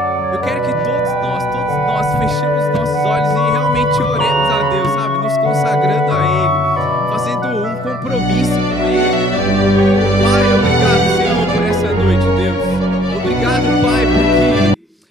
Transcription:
Already playing: F#2 F#3 A3 D4 A4 D5 F#5 A5
0.00 D5
0.21 A4 C#5
0.42 B2 B4 D5
0.64 F#3
0.86 B3
1.06 F#4 G5
1.28 D5
1.48 F#4
1.68 D3 F#5
1.90 B3
2.11 D4
2.31 B4 D5
2.53 F#5
2.73 B4
2.93 D3 B4 F#5
3.14 B3
3.35 D4 C#6
3.56 B4 B5
3.77 F#5
3.98 B4 D6
4.18 C#3 F#4 A#5
4.40 A#3
4.61 C#4 B5
4.81 F#4 C#6
5.02 E5
5.23 F#4 E5
5.45 D3 B4 F#5
5.67 D4
5.89 D4 F#4
6.10 F#2 F#3 E5 C#6
6.33 A#3
6.54 E4 F#4
6.76 B2 D5 B5
6.98 F#3
7.20 B3
7.42 F#4 F#5
7.63 D5 E5
7.85 F#4 D5
8.06 B1 B2 F#3 D4 F#5
8.28 B3 D4 F#4
8.49 F#4 D5
8.70 B1 B2 F#4 B4 E5
8.92 C#4 D4 F#4 F#5
9.13 B3 E5
9.34 G1 G2 G3 B3 G4 D5
9.56 B3 G4
9.76 G4 C#5
9.97 G1 G2 G3 B3 A4 B4 D5
10.19 B3 D4 G4
10.40 B3 B4
10.61 E1 E2 G3 B3 A4 F#5
10.83 B3 G4
11.05 E4 F#4 G4
11.26 F1 F2 G#3 B3 G#4 F5
11.48 B3 G#4 D5
11.70 D4 G#4 B4
11.91 F#1 F#2 A#3 C#4 A#4 C#5
12.14 C#4 A#4
12.36 A#4
12.57 F#1 F#2 C#5
12.69 B4
12.80 C#4 F#4 A#4 D5
12.92 C#5
13.01 C#4 D5
13.12 E5
13.23 B1 B2 B3 D4 F#4 B4 F#5
13.45 D4 E4 B4
13.67 D4 B4
13.88 B1 B2 F#4 D5 E5
14.09 D4 F#4 G4 B4
14.30 D4 F#4
14.51 G1 G2 B3 D4 G4 D5

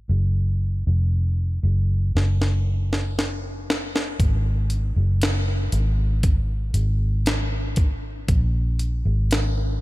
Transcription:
0.09 F#1
0.87 F1
1.63 F#1
2.15 F#1, snare
2.42 snare
2.93 snare
3.19 snare
3.70 snare
3.96 snare
4.20 G#1, kick, closed hi-hat
4.70 closed hi-hat
4.96 F#1
5.22 snare, closed hi-hat
5.72 G#1, closed hi-hat
6.23 kick, closed hi-hat
6.74 G#1, closed hi-hat
7.26 snare, closed hi-hat
7.76 kick, closed hi-hat
8.28 A#1, kick, closed hi-hat
8.79 closed hi-hat
9.05 G#1
9.31 snare, closed hi-hat

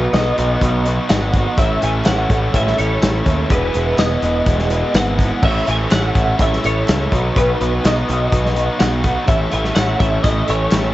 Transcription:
Already playing: B2 F#3 B3 D#4 F#4 B4 D#5 C#6
0.13 B1 B2 F#3 B3 D#4 F#4 B4 D#5, snare, clap, closed hi-hat, tambourine
0.37 B1 B2 F#3 B3 D#4 F#4, closed hi-hat
0.61 B1 B2 F#3 B3 D#4 F#4, kick, closed hi-hat
0.85 B2 F#3 B3 D#4 F#4, closed hi-hat
1.09 G#1 B2 F#3 B3 D#4 F#4 D#5 F#5, snare, clap, closed hi-hat, tambourine
1.33 B2 F#3 B3 D#4 F#4, kick, closed hi-hat
1.57 A1 A2 E3 A3 C#4 E4 A4 C#5 E5, kick, closed hi-hat
1.82 A1 A2 E3 A3 C#4 E4 E5 G#5, closed hi-hat
2.04 A1 A2 E3 A3 C#4 E4 C#5 F#5, snare, clap, closed hi-hat, tambourine
2.29 A1 A2 E3 A3 C#4 E4, kick, closed hi-hat
2.53 A1 A2 E3 A3 C#4 E4 C#5 E5, kick, closed hi-hat
2.67 snare
2.76 A1 A2 E3 A3 C#4 E4 A4 C#5, closed hi-hat
2.83 E4
3.00 A1 A2 E3 A3 C#4 E4, snare, clap, closed hi-hat, tambourine
3.25 D#2 A2 E3 A3 C#4 E4, kick, closed hi-hat
3.48 E1 E2 B2 E3 G#3 B3 E4 G#4 B4, kick, closed hi-hat
3.53 G#4 F#5
3.74 E1 E2 B2 E3 G#3 B3 E4, clap, closed hi-hat
3.97 E1 E2 B2 E3 G#3 B3 E4 B4 D#5, snare, clap, closed hi-hat, tambourine
4.20 E1 E2 B2 E3 G#3 B3 E4, closed hi-hat
4.45 E1 E2 B2 E3 G#3 B3 E4, kick, closed hi-hat
4.59 snare
4.69 E2 B2 E3 G#3 B3 E4, closed hi-hat
4.93 G#1 E2 B2 E3 G#3 B3 E4 B4 F#5, snare, clap, closed hi-hat, tambourine
5.18 E2 B2 E3 G#3 B3 E4, kick, closed hi-hat
5.42 A1 A2 E3 A3 C#4 E4 C#5 E5, kick, crash
5.46 A4 E5 C#6
5.66 A1 A2 E3 A3 C#4 E4 E5 G#5, closed hi-hat
5.90 A1 A2 E3 A3 C#4 E4 C#5 F#5, snare, clap, closed hi-hat, tambourine
6.15 A1 A2 E3 A3 C#4 E4, kick, closed hi-hat
6.39 A1 A2 E3 A3 C#4 E4 C#5 E5, kick, closed hi-hat
6.53 snare
6.63 A1 A2 E3 A3 C#4 E4 A4 C#5, closed hi-hat
6.88 C#2 A2 E3 A3 C#4 E4, snare, clap, closed hi-hat, tambourine
7.10 B1 B2 F#3 B3 B4 D#5, kick, closed hi-hat
7.14 D#4 F#4
7.35 B1 B2 F#3 B3 D#4 F#4 B4, kick, closed hi-hat
7.61 B1 B2 F#3 B3 D#4 F#4, closed hi-hat
7.84 B1 B2 F#3 B3 D#4 F#4 B4 D#5, snare, clap, closed hi-hat, tambourine
8.07 B1 B2 F#3 B3 D#4 F#4, closed hi-hat
8.32 B1 B2 F#3 B3 D#4 F#4, kick, closed hi-hat
8.46 snare
8.55 B2 F#3 B3 D#4 F#4, closed hi-hat
8.78 B1 B2 F#3 B3 D#4 F#4 D#5 F#5, snare, clap, closed hi-hat, tambourine
9.02 B2 F#3 B3 D#4 F#4, kick, closed hi-hat
9.26 A1 A2 E3 A3 C#4 E4 C#5 E5, kick, closed hi-hat
9.32 A4 E5 C#6
9.52 A1 A2 E3 A3 C#4 E4 E5 G#5, closed hi-hat
9.65 snare
9.75 A1 A2 E3 A3 C#4 E4 C#5 F#5, snare, clap, closed hi-hat, tambourine
9.97 A1 A2 A3 C#5 E5, kick, closed hi-hat
10.01 E3 C#4 E4
10.23 A1 A2 E3 A3 C#4 E4 A4 D#5, kick, closed hi-hat
10.46 A1 A2 E3 A3 C#4 E4 A4 C#5, closed hi-hat
10.71 A1 A2 E3 A3 C#4 E4, snare, clap, closed hi-hat, tambourine

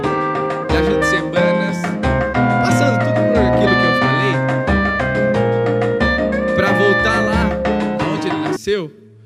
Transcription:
0.03 D#3 A#3 C4 G4, pandeiro, shaker, surdo
0.21 pandeiro, shaker
0.35 A#3 C4 G4, pandeiro, tamborim
0.50 pandeiro, tamborim, shaker
0.63 C5
0.69 D#3 A#4, pandeiro, shaker, surdo
0.87 A#3 C4 G4, pandeiro, tamborim, shaker
1.01 D5, pandeiro, shaker
1.17 pandeiro, shaker
1.36 F2 D#3 F3 G#3 C4 C5, pandeiro, tamborim, shaker, surdo
1.54 pandeiro, shaker
1.69 pandeiro
1.83 D#3 G#3 C4, pandeiro, tamborim, shaker
2.02 C3 C5, pandeiro, shaker, surdo
2.21 pandeiro, tamborim, shaker
2.34 B2 D#3 G#3 C4 F5, pandeiro, tamborim
2.50 pandeiro, shaker
2.68 A#2 F3 G#3 D#4, pandeiro, shaker, surdo
2.87 pandeiro, shaker
3.01 D#5, pandeiro, tamborim, shaker
3.16 F3 G#3 D#4, pandeiro, tamborim, shaker
3.35 F2 B2, pandeiro, shaker, surdo
3.52 F3 G#3 D#4, pandeiro, tamborim, shaker
3.67 D5, pandeiro
3.82 pandeiro, shaker
4.00 C3 A#3 D#4 G4, pandeiro, tamborim, shaker, surdo
4.19 pandeiro, shaker
4.33 C5, pandeiro, shaker
4.48 A#3 D#4 G4, pandeiro, tamborim, shaker
4.67 G2 G3 D5, pandeiro, shaker, surdo
4.85 A#3 D#4 G4, pandeiro, tamborim, shaker
4.99 C3 C5, pandeiro, tamborim, shaker
5.14 F3 G#3 D4, pandeiro, shaker
5.34 A#2 A#4, pandeiro, shaker, surdo
5.52 pandeiro, shaker
5.66 F3 G#3 D4, pandeiro, tamborim
5.82 pandeiro, tamborim, shaker
6.00 F2 A#3 D5, pandeiro, shaker, surdo
6.18 F3 G#3 D4 D#5, pandeiro, tamborim, shaker
6.32 D5, pandeiro, shaker
6.48 pandeiro, shaker
6.66 A#2 F3 G#3 D4, pandeiro, tamborim, shaker, surdo
6.85 pandeiro, shaker
6.99 pandeiro, surdo
7.13 F3 G#3 D4, pandeiro, tamborim, shaker
7.32 F2 F3, pandeiro, shaker, surdo
7.51 pandeiro, tamborim, shaker
7.65 D3 F3 G#3 D4, pandeiro, tamborim
7.80 pandeiro, shaker
7.99 D#3 A#3 D4 G4, pandeiro, low agogo, shaker, surdo
8.17 D#3, pandeiro, shaker
8.30 A#3 D4 G4, pandeiro, tamborim, low agogo
8.46 A#3 D4 F#4 G4, pandeiro, tamborim, shaker

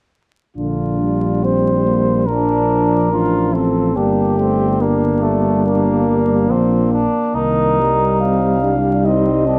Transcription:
0.57 A#1 D3 D4 F4
1.00 G3
1.43 C4 C5
1.86 A#3
2.28 F3 D4 A#4
3.12 A1 F3 D4 F4
3.54 C4 A4
3.96 G1 G3 A#3 D4 G4
4.39 A3 C4
4.81 G3 A#3 D4
5.23 A3
5.66 A#3
6.50 A#1 F3 C4
6.93 D4
7.35 C2 D#3 D#4 A#4
7.79 G3
8.21 C4 F5
8.63 D4
9.05 C4 D#4 D#5
9.46 C4 D4

